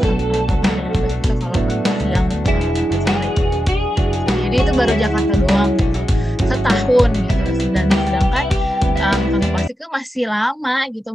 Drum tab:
HH |xxxxx-xxxxxxxxxx|xxxxxxxxx-xxx-xx|xxxxxxxxx-xxx-xx|xxxxxxxxx-xxx-xx|
SD |----o-------o---|----o-------o---|----o-------o---|----o-------o---|
BD |o--o--o-o-o---o-|o-----o-o-o---o-|---o--o-o-o---o-|o-----o-o-o-----|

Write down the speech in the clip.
sampai uh, atau hampir 15 juta kalau pagi siang uh, sampai sore gitu. Jadi itu baru Jakarta doang gitu, setahun gitu. Dan sedangkan um, kantong plastik itu masih lama gitu.